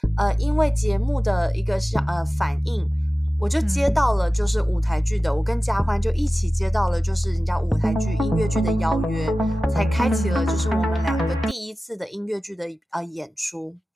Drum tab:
HH |x--xx--xx--xxx-x|x--xx--xx--xxx-x|x--xx--xx--xxx-x|x--xxx-xx--xxx-x|

HH |x--xx--xx--xxx-x|x--xx--xx--xxx-x|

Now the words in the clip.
呃，因为节目的一个小呃反应，我就接嗯。到了就是舞台剧的，我跟嘉欢就一起接到了就是人家舞台剧音乐剧的邀约，才开启了嗯。就是我们两个第一次的音乐剧的呃演出。